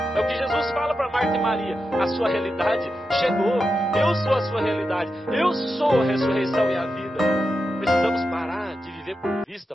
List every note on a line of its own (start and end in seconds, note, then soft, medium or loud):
0.00 1.88 D#2 soft
0.00 0.14 D#5 medium
0.00 0.17 G5 medium
0.15 0.49 C5 soft
0.15 0.52 D#5 medium
0.50 1.11 A#4 medium
0.50 1.10 F5 medium
1.14 1.22 G#5 medium
1.21 1.90 G3 soft
1.21 1.90 A#3 soft
1.21 1.91 D#4 soft
1.21 1.72 D#5 medium
1.21 1.71 G5 medium
1.92 3.90 F2 soft
1.92 2.25 G#4 medium
1.92 2.27 C5 medium
2.26 2.59 A#4 soft
2.26 2.58 C#5 medium
2.61 3.08 C5 medium
2.61 3.08 D#5 medium
3.10 3.58 C#5 medium
3.10 3.62 F5 medium
3.28 3.92 G3 soft
3.28 3.92 G#3 soft
3.28 3.92 F4 soft
3.60 3.92 D#5 medium
3.60 3.95 G5 medium
3.93 5.86 G#2 soft
3.93 4.24 C5 medium
3.93 4.28 D#5 medium
4.26 4.58 G#4 soft
4.26 4.61 C5 medium
4.59 5.54 D#4 soft
4.59 5.54 A#4 medium
5.27 5.89 G#3 soft
5.27 5.89 A#3 soft
5.27 5.89 C4 soft
5.90 7.85 C3 medium
5.90 6.21 G4 medium
5.90 6.23 C5 medium
6.21 6.52 A#4 medium
6.21 6.54 C#5 medium
6.54 7.16 C5 medium
6.54 7.18 D#5 medium
7.19 7.85 G3 soft
7.19 7.86 C4 soft
7.19 7.86 D#4 medium
7.19 7.84 C5 medium
7.19 7.84 D#5 medium
7.87 9.44 F2 medium
7.87 9.20 C5 medium
7.87 9.20 F5 loud
9.23 9.44 G#3 soft
9.23 9.44 F4 soft
9.23 9.44 G4 medium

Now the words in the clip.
É o que Jesus fala para Marta e Maria. A sua realidade chegou. Eu sou a sua realidade. Eu sou a ressurreição e a vida. Precisamos parar de viver por vista.